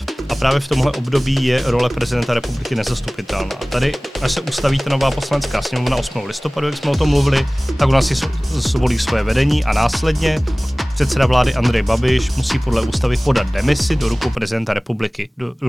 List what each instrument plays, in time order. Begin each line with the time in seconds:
0.08 kick, snare, closed hi-hat
0.19 analog synth bass G#1, closed hi-hat, percussion blips
0.29 analog synth bass G#1, snare, open hi-hat
0.40 closed hi-hat
0.51 kick, snare, closed hi-hat
0.62 closed hi-hat
0.72 analog synth bass G#1, snare, open hi-hat
0.83 closed hi-hat, percussion blips
0.94 kick, snare, closed hi-hat
1.04 closed hi-hat
1.15 analog synth bass D#1, snare, open hi-hat, percussion blips
1.26 closed hi-hat
1.37 kick, snare, closed hi-hat
1.47 closed hi-hat
1.58 analog synth bass G#1, snare, open hi-hat
1.69 closed hi-hat
1.79 kick, snare, closed hi-hat
1.90 analog synth bass G#1, closed hi-hat, percussion blips
2.01 analog synth bass G#1, snare, open hi-hat
2.12 closed hi-hat
2.22 kick, snare, closed hi-hat
2.33 closed hi-hat
2.44 analog synth bass G#1, kick, snare, open hi-hat
2.54 closed hi-hat
2.65 kick, snare, closed hi-hat
2.76 closed hi-hat
2.86 analog synth bass D#1, snare, open hi-hat
2.97 closed hi-hat
3.08 kick, snare, closed hi-hat
3.19 closed hi-hat
3.29 analog synth bass G#1, snare, open hi-hat
3.40 closed hi-hat, percussion blips
3.51 kick, snare, closed hi-hat
3.61 analog synth bass F1, snare, closed hi-hat, percussion blips
3.72 analog synth bass F1, snare, open hi-hat
3.83 snare, closed hi-hat
3.94 kick, snare, closed hi-hat
4.04 snare, closed hi-hat
4.15 analog synth bass F1, snare, open hi-hat
4.26 snare, closed hi-hat, percussion blips
4.37 kick, snare, closed hi-hat
4.47 snare, closed hi-hat
4.58 analog synth bass D#1, snare, open hi-hat, percussion blips
4.69 snare, closed hi-hat
4.79 kick, snare, closed hi-hat
4.90 snare, closed hi-hat
5.01 analog synth bass F1, snare, open hi-hat
5.12 snare, closed hi-hat
5.22 kick, snare, closed hi-hat
5.33 analog synth bass F1, snare, closed hi-hat, percussion blips
5.44 analog synth bass F1, snare, open hi-hat
5.54 snare, closed hi-hat
5.65 kick, snare, closed hi-hat
5.76 snare, closed hi-hat
5.87 analog synth bass F1, kick, snare, open hi-hat
5.97 snare, closed hi-hat
6.72 snare
6.83 snare
6.94 kick, closed hi-hat, crash
7.04 analog synth bass C2, closed hi-hat, percussion blips
7.15 analog synth bass C2, open hi-hat
7.26 closed hi-hat
7.37 kick, clap, closed hi-hat
7.47 closed hi-hat
7.58 analog synth bass C2, open hi-hat
7.69 closed hi-hat, percussion blips
7.79 kick, closed hi-hat
7.90 closed hi-hat
8.01 analog synth bass A#1, open hi-hat, percussion blips
8.12 closed hi-hat
8.22 kick, clap, closed hi-hat
8.33 closed hi-hat
8.44 analog synth bass C2, open hi-hat
8.54 closed hi-hat
8.65 kick, closed hi-hat
8.76 analog synth bass C2, closed hi-hat, percussion blips
8.87 analog synth bass C2, open hi-hat
8.97 closed hi-hat
9.08 kick, clap, closed hi-hat
9.19 closed hi-hat
9.29 analog synth bass C2, open hi-hat
9.40 closed hi-hat
9.51 kick, closed hi-hat
9.62 closed hi-hat
9.72 analog synth bass A#1, open hi-hat
9.83 closed hi-hat
9.94 kick, clap, closed hi-hat
10.04 closed hi-hat
10.15 analog synth bass C2, open hi-hat
10.26 closed hi-hat, percussion blips
10.37 kick, closed hi-hat
10.47 analog synth bass C2, closed hi-hat, percussion blips
10.58 analog synth bass C2, open hi-hat
10.69 closed hi-hat
10.79 kick, clap, closed hi-hat
10.90 closed hi-hat
11.01 analog synth bass C2, open hi-hat
11.12 closed hi-hat, percussion blips
11.22 kick, closed hi-hat
11.33 closed hi-hat
11.44 analog synth bass A#1, open hi-hat, percussion blips
11.54 closed hi-hat
11.65 kick, clap, closed hi-hat
11.76 closed hi-hat
11.86 analog synth bass C2, open hi-hat
11.97 closed hi-hat
12.08 kick, closed hi-hat
12.19 analog synth bass C2, closed hi-hat, percussion blips
12.29 analog synth bass C2, open hi-hat
12.40 closed hi-hat
12.51 kick, clap, closed hi-hat
12.62 closed hi-hat
12.72 analog synth bass C2, open hi-hat
12.83 closed hi-hat, percussion blips
12.94 kick, closed hi-hat
13.04 closed hi-hat
13.15 analog synth bass A#1, open hi-hat
13.26 closed hi-hat
13.37 kick, clap, closed hi-hat
13.47 closed hi-hat
13.58 analog synth bass C2, open hi-hat
13.69 closed hi-hat, percussion blips
13.79 kick, closed hi-hat, ride
13.90 analog synth bass G#1, closed hi-hat, percussion blips
14.01 analog synth bass G#1, open hi-hat, ride
14.12 closed hi-hat
14.22 kick, clap, closed hi-hat, ride